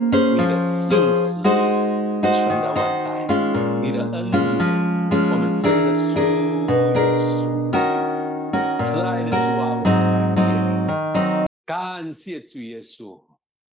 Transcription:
Already playing: A#3
0.12 C#4 G#4 C5
0.39 F3
0.90 C#4 G#4 C5
1.44 G#3 D#4 F#4 C5
2.23 D#4 F#4 C5
2.50 D#3
2.75 D#4 F#4 C5
3.29 G#3 C#4 F4
3.54 A#2
4.32 G#3 C#4 F4
4.60 F3
5.11 G#3 C#4 F4
5.64 E3 D4 G#4 A#4
6.16 D4 G#4 A#4
6.68 B2
6.95 D4 G#4 A#4
7.73 D#3 C#4 F#4 A#4
8.53 C#4 F#4 A#4
8.79 A#2
9.32 C#4 F#4 A#4
9.85 G#2 F#3 C4 D#4
10.36 F#3 C4 D#4
10.88 D#3
11.14 F#3 C4 D#4

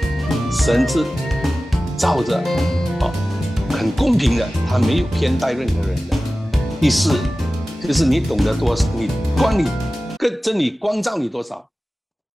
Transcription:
Already playing: A#4
0.01 D2 D3 G3 C4 F4 C5, kick, hi-hat pedal, ride, muted conga
0.18 snare
0.23 D5 D#5
0.29 A#2, snare, hi-hat pedal, ride, high conga
0.34 D5
0.47 A#1
0.59 C2 D3 G3 C4 F4 A#4 D#5, kick, hi-hat pedal, ride
0.74 ride
0.86 C5, hi-hat pedal, ride, muted conga
1.03 muted fretless electric bass stroke, snare
1.13 C3 A#4, hi-hat pedal, ride, high conga
1.31 C3, kick, ride
1.42 D#2, snare, hi-hat pedal, ride, muted conga, high conga
1.73 F2 D3 G3 C4 F4 A4, kick, hi-hat pedal, ride
1.87 ride
1.99 F2 A4, hi-hat pedal, ride, muted conga
2.17 muted fretless electric bass stroke, snare
2.27 D3 F3 G3 C4 F4 G4, hi-hat pedal, ride, muted conga
2.45 C5, snare, ride
2.55 F2, snare, hi-hat pedal, ride, high conga, low conga
2.73 F2
2.83 F3, hi-hat pedal, ride, low conga
2.87 B4
3.01 kick, snare, ride
3.12 G2 E3 A3 D4 G4 B4, hi-hat pedal, ride, muted conga
3.29 snare
3.41 hi-hat pedal, ride, high conga
3.56 G3, kick, ride
3.69 G2, snare, hi-hat pedal, ride, muted conga, high conga
3.85 snare
3.97 muted fretless electric bass stroke, kick, hi-hat pedal, ride
4.13 B2, ride
4.26 C2 E3 A3 D4 G4 C5, kick, crash, muted conga
4.54 E2 E3 A3 D4 G4 C5, hi-hat pedal, ride, muted conga, high conga
4.69 G2, ride
4.83 D5, snare, hi-hat pedal, ride, high conga
4.98 kick
5.11 E2 E3 A3 D4 G4 A4 C5, snare, hi-hat pedal, ride
5.27 snare, ride
5.40 hi-hat pedal, ride, muted conga
5.68 E2, kick, hi-hat pedal, ride
5.83 C2, ride
5.96 hi-hat pedal, ride, high conga
6.12 A2, kick, snare
6.25 hi-hat pedal, ride, muted conga
6.52 C2 E3 A3 D4 G4 B4, kick, hi-hat pedal, ride
6.69 muted fretless electric bass stroke, snare
6.82 E2 E3 A3 D4 G4 C5, hi-hat pedal, ride, muted conga, high conga
6.97 G2, snare, ride
7.10 D5, snare, hi-hat pedal, ride, high conga
7.25 kick
7.39 E2 E3 A3 D4 G4 C5, snare, hi-hat pedal, ride
7.54 ride
7.67 hi-hat pedal, ride, muted conga
7.83 snare
7.95 E2, kick, hi-hat pedal, ride, high conga
8.11 C2, ride
8.23 hi-hat pedal, ride, high conga, low conga
8.39 A1, kick, snare
8.51 hi-hat pedal, ride, muted conga
8.67 kick, ride
8.79 G1 E3 A3 D4 G4 B4, kick, hi-hat pedal, ride
8.94 muted fretless electric bass stroke, snare
9.08 B1 E3 A3 D4 G4 B4, hi-hat pedal, ride, muted conga, high conga
9.23 D2, ride
9.36 G5, snare, hi-hat pedal, ride, high conga
9.52 kick
9.65 B1 E3 A3 D4 G4 B4 F5, hi-hat pedal, ride
9.80 snare, ride
9.93 hi-hat pedal, ride, muted conga
10.09 snare

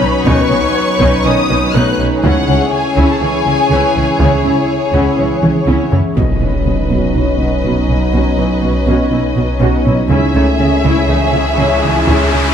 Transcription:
Already playing: F#3 C#4 D#4 B4 C#5 B5
0.01 B1 B2 C#4 D#4
0.26 B1 B2 D#3 B3 C#4 D#4 B4 C#6, taiko
0.50 B1 B2 C#4 D#4 B4
0.75 C#5
1.00 B1 B2 B3 C#4 D#4, taiko
1.24 B1 B2 D#3 C#4 D#4 D#5 D#6
1.49 B1 B2 C#4 D#4
1.74 B1 B2 A3 B3 C#4 D#4 B4 F#6
1.99 B1 B2 C#4 D#4
2.23 C#2 C#3 E3 C#4 E4 G#4 C#5 F#5, taiko
2.48 C#2 C#3 C#4 E4
2.74 G#5
2.97 C#2 C#3 C#4 E4, taiko
3.10 A5
3.21 C#2 C#3 E3 C#4 E4 G#5
3.46 C#2 C#3 E3 C#4 E4
3.70 C#2 C#3 C#4 E4 B4
3.95 C#2 C#3 E3 C#4 E4
4.20 C#2 C#3 E3 C#4 E4 C#5, taiko
4.44 C#2 C#3 C#4 E4
4.93 C#2 C#3 C#4 E4 F#5, taiko
5.18 C#2 C#3 E3 C#4 E4
5.42 C#2 C#3 E3 C#4 E4, taiko mid
5.67 C#2 C#3 C#4 E4, taiko high
5.92 C#2 C#3 E3 C#4 E4, taiko low
6.16 B1 B2 F#3 B3 C#4 D#4 F#4 B4 C#5 D#5, taiko, impact
6.41 B1 B2 C#4 E4 B4
6.65 B1 B2 C#4 F#4 B4
6.90 B1 B2 B3 C#4 F#4, taiko
7.14 B1 B2 C#4 D#4 E4
7.39 B1 B2 C#4 D#4 F#4
7.64 B1 B2 B3 C#4 F#4
7.88 B1 B2 C#4 D#4 E4
8.13 B1 B2 B3 C#4 F#4
8.37 B1 B2 C#4 E4 B4
8.62 B1 B2 C#4 F#4 B4
8.87 B1 B2 B3 C#4 F#4
9.11 B1 B2 C#4 D#4 E4
9.36 B1 B2 C#4 D#4 F#4
9.61 B1 B2 B3 C#4 F#4
9.85 B1 B2 C#4 D#4 E4
10.09 C#2 C#3 C#4 E4 G#4 C#5 E5, taiko, riser
10.34 C#2 C#3 A3 C#4 D#4 C#5
10.59 C#2 C#3 C#4 E4
10.84 C#2 C#3 C#4 E4, taiko
11.08 C#2 C#3 E3 C#4 D#4 G#4
11.33 C#2 C#3 E3 C#4 E4
11.58 C#2 C#3 C#4 E4
11.82 C#2 C#3 E3 C#4 D#4
12.06 C#2 C#3 C#4 E4, taiko
12.31 C#2 C#3 C#4 D#4

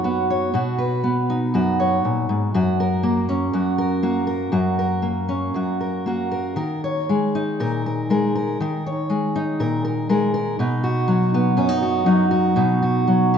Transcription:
Already playing: F#2 D#4 C#5
0.04 B3 F#4
0.30 C#5
0.54 B2 F#4
0.78 B4
1.04 B3
1.30 D#4
1.54 F#2 F#4
1.80 C#5
2.05 A#2
2.29 G#2
2.54 F#2 F#4
2.80 A#4
3.03 A#3
3.29 C#4
3.53 F#2 F#4
3.78 A#4
4.03 A#3 F#4
4.27 A#4
4.52 F#2 F#4
4.79 A#4
5.02 A#3
5.29 C#4
5.54 F#2 F#4
5.81 A#4
6.06 A#3 F#4
6.32 A#4
6.56 D#3 A#4
6.84 C#5
7.09 G#3
7.35 D#4
7.60 A#2 A#4
7.86 A#4
8.10 G#3 A#4
8.36 A#4
8.60 D#3 A#4
8.86 C#5
9.10 G#3
9.36 D#4
9.60 A#2 A#4
9.85 A#4
10.09 G#3 A#4
10.34 A#4
10.59 B2 D#4
10.84 F#4
11.08 F#3
11.34 B3
11.57 F#2 C#4
11.69 D#4
11.83 F#4
12.06 F#3 D#4
12.31 F#4
12.56 B2 D#4
12.82 F#4
13.07 F#3
13.34 B3

